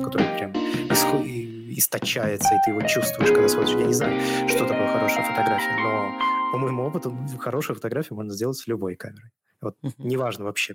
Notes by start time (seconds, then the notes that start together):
Already playing: C2 C4
0.18 A#3 D#4 G4, snare, closed hi-hat
0.54 A#3 D4 D#4 F4, open hi-hat
0.74 C2, kick, snare
0.89 C2 A#3 C4 D4 D#4 G4 A#4, kick, snare, crash
2.02 high tom
2.23 mid tom
2.41 mid tom
2.45 G5
2.66 F5
2.81 mid tom
2.85 D#5
3.02 C#5, mid tom
3.21 A#1 F3 B3 C#4 D#4 F4 G#4 B4, kick, snare, mid tom
3.62 B1 B3 D#4 F4 G#4, floor tom
3.85 floor tom
4.01 C2 A#3 C4 D#4, kick, crash
4.05 C4 G4 A#4
4.11 G4
4.50 C5
4.72 D#5
5.16 F5
5.36 G5
5.58 A#5
5.78 C6
6.21 C6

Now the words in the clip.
который прям источается, и ты его чувствуешь, когда смотришь. Я не знаю, что такое хорошая хорошая фотография, но по моему опыту хорошую фотографию можно сделать с любой камерой. Вот uh-huh. неважно вообще,